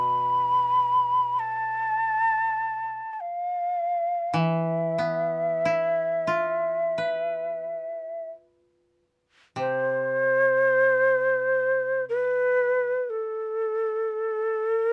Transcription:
0.00 2.99 B2 soft
0.00 1.41 B5 medium
1.39 3.13 A5 medium
3.13 3.22 A5 soft
3.20 4.40 F5 medium
4.34 7.72 E3 soft
4.38 8.28 E5 medium
4.98 7.64 B3 soft
5.65 8.35 E4 soft
6.27 9.02 F4 soft
6.98 9.73 B4 soft
9.56 12.94 C3 soft
9.56 12.05 C5 medium
12.09 13.11 B4 medium
13.10 14.82 A4 medium
14.82 14.92 A#4 medium

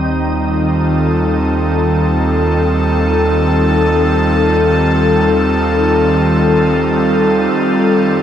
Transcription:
0.00 7.48 D#2 medium
0.00 8.23 D#3 medium
0.00 8.23 G3 medium
0.00 8.23 C4 medium
0.00 8.23 D#4 medium
0.16 8.23 F4 medium
0.42 8.23 A4 medium
7.55 8.23 F2 medium

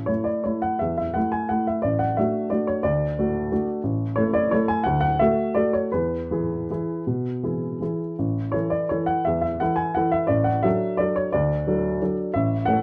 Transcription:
0.00 0.11 A1 soft
0.06 0.42 A3 soft
0.06 0.42 E4 soft
0.06 0.26 C#5 soft
0.24 0.44 D5 soft
0.44 0.78 A3 soft
0.44 0.78 E4 soft
0.44 0.63 C#5 soft
0.62 0.80 F#5 soft
0.79 1.15 E2 soft
0.79 0.96 E5 soft
0.98 1.16 E5 soft
1.14 1.47 A3 soft
1.14 1.47 E4 soft
1.14 1.32 F#5 medium
1.32 1.50 G#5 medium
1.49 1.81 A3 soft
1.49 1.81 E4 soft
1.49 1.66 F#5 medium
1.67 1.84 E5 soft
1.82 2.16 A1 soft
1.82 1.99 D5 soft
1.99 2.16 F#5 soft
2.17 2.48 A3 soft
2.17 2.49 D4 soft
2.17 2.49 F#4 soft
2.17 2.51 E5 medium
2.50 2.82 A3 soft
2.50 2.82 D4 soft
2.50 2.82 F#4 soft
2.50 2.67 D5 soft
2.67 2.84 C#5 soft
2.83 3.17 D2 soft
2.83 3.67 D5 medium
3.19 3.48 A3 soft
3.19 3.48 D4 soft
3.19 3.48 F#4 soft
3.52 3.81 A3 soft
3.52 3.81 D4 soft
3.52 3.81 F#4 soft
3.83 4.16 A1 soft
4.16 4.49 A3 soft
4.16 4.49 E4 soft
4.16 4.49 A4 soft
4.16 4.34 C#5 medium
4.34 4.52 D5 medium
4.51 4.83 A3 soft
4.51 4.83 E4 soft
4.51 4.83 A4 soft
4.51 4.69 C#5 medium
4.68 4.85 G#5 medium
4.83 5.19 D2 soft
4.83 4.99 F#5 medium
5.00 5.19 F#5 medium
5.19 5.53 A3 soft
5.19 5.53 F#4 soft
5.19 5.53 A4 soft
5.19 5.56 E5 medium
5.55 5.89 A3 soft
5.55 5.89 F#4 soft
5.55 5.90 A4 soft
5.55 5.74 D5 medium
5.73 5.92 C#5 medium
5.92 6.29 E2 soft
5.92 7.99 B4 medium
6.31 6.65 E3 soft
6.31 6.66 E4 soft
6.31 6.66 G#4 soft
6.70 7.03 E3 soft
6.70 7.03 E4 soft
6.70 7.03 G#4 soft
7.07 7.42 B2 soft
7.43 7.77 E3 soft
7.43 7.77 E4 soft
7.43 7.78 G#4 soft
7.81 8.14 E3 soft
7.81 8.15 E4 soft
7.81 8.15 G#4 soft
8.19 8.53 A1 soft
8.52 8.86 E3 soft
8.52 8.86 E4 soft
8.52 8.86 A4 soft
8.52 8.71 C#5 medium
8.70 8.89 D5 soft
8.89 9.23 E3 soft
8.89 9.23 E4 soft
8.89 9.23 A4 soft
8.89 9.08 C#5 soft
9.06 9.25 F#5 medium
9.25 9.60 E2 soft
9.25 9.40 E5 soft
9.41 9.60 E5 medium
9.60 9.93 E3 soft
9.60 9.94 E4 soft
9.60 9.94 A4 soft
9.60 9.79 F#5 medium
9.76 9.95 G#5 medium
9.95 10.27 E3 soft
9.95 10.27 E4 soft
9.95 10.27 A4 soft
9.95 10.13 F#5 medium
10.12 10.29 E5 medium
10.27 10.63 A1 soft
10.27 10.46 D5 medium
10.44 10.64 F#5 medium
10.63 10.96 F#3 soft
10.63 10.97 D4 soft
10.63 10.97 A4 soft
10.63 10.99 E5 medium
10.97 11.30 F#3 soft
10.97 11.30 D4 soft
10.97 11.30 A4 soft
10.97 11.16 D5 medium
11.16 11.33 C#5 medium
11.32 11.66 D2 soft
11.32 12.16 D5 medium
11.67 11.97 F#3 soft
11.67 11.97 D4 soft
11.67 11.98 A4 soft
12.02 12.31 F#3 soft
12.02 12.31 D4 soft
12.02 12.32 A4 soft
12.34 12.67 A1 soft
12.34 12.67 E5 medium
12.65 12.82 A3 soft
12.65 12.82 C#4 soft
12.65 12.82 A4 soft
12.65 12.82 F#5 medium

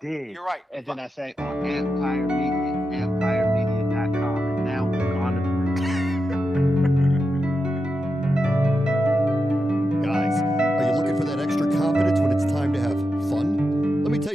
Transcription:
1.38 5.05 D2 soft
1.38 4.12 D5 medium
1.61 2.72 F#3 soft
1.85 3.66 D4 soft
2.06 2.50 E4 soft
2.29 4.12 F#4 soft
2.29 6.19 F#5 medium
2.51 3.89 E4 soft
2.73 3.20 F#3 soft
2.98 3.42 A2 soft
3.21 4.56 F#3 soft
3.21 7.11 E5 medium
3.43 4.78 A2 soft
3.67 5.05 D4 soft
3.90 4.35 E4 soft
4.13 5.88 F#4 soft
4.13 4.92 D5 medium
4.36 5.65 E4 soft
4.57 5.20 F#3 soft
4.79 5.04 A2 soft
4.93 5.05 D5 soft
4.99 8.48 F#2 soft
4.99 8.47 C#5 medium
5.21 6.31 F#3 soft
5.44 7.18 C#4 soft
5.66 6.08 E4 soft
5.89 7.63 F#4 soft
6.09 7.41 E4 soft
6.32 6.75 F#3 soft
6.32 10.22 A4 medium
6.54 6.95 C#3 soft
6.76 8.01 F#3 soft
6.96 8.21 C#3 soft
7.20 8.49 C#4 soft
7.43 7.83 E4 soft
7.65 8.50 F#4 soft
7.84 11.74 E4 soft
8.03 8.48 F#3 soft
8.23 8.47 C#3 soft
8.36 8.48 E5 medium
8.44 11.97 A2 medium
8.44 11.48 D5 medium
8.64 9.68 G3 soft
8.86 10.58 B3 soft
8.86 10.57 E5 medium
9.06 9.49 D4 soft
9.27 11.03 G4 medium
9.50 10.79 D4 medium
9.69 10.12 G3 soft
9.91 10.35 E3 soft
10.13 11.48 G3 soft
10.13 10.88 F#5 medium
10.36 11.71 E3 soft
10.59 11.98 B3 soft
10.59 11.93 E5 medium
10.80 11.24 D4 soft
11.04 12.87 G4 soft
11.25 12.64 D4 soft
11.49 12.16 G3 soft
11.49 14.26 D5 medium
11.72 11.98 E3 soft
11.95 14.26 G2 soft
11.95 14.26 E5 medium
12.18 13.34 G3 soft
12.42 14.26 A#3 soft
12.65 13.11 D4 soft
12.88 14.26 G4 soft
13.12 14.26 D4 soft
13.35 13.82 G3 soft
13.58 14.08 D3 soft
13.83 14.26 G3 soft
14.09 14.26 D3 soft

